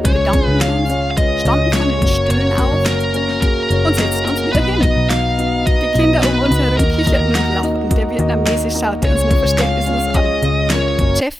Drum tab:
HH |x-x-x-x-x-x-x-x-|x-x-xxx-x-x-x-x-|x-x-x-x-x-x-x-x-|x-x-x-x-x-x-x-x-|
SD |----o-------o---|----o--o----o---|----o-------o---|----o-------o---|
BD |o-o-----o-----o-|--o-----o-------|o-o-----o-------|o-o-----o-------|

HH |x-x-x-x-x-x-x-x-|
SD |----o-------o---|
BD |o-o-----o-----o-|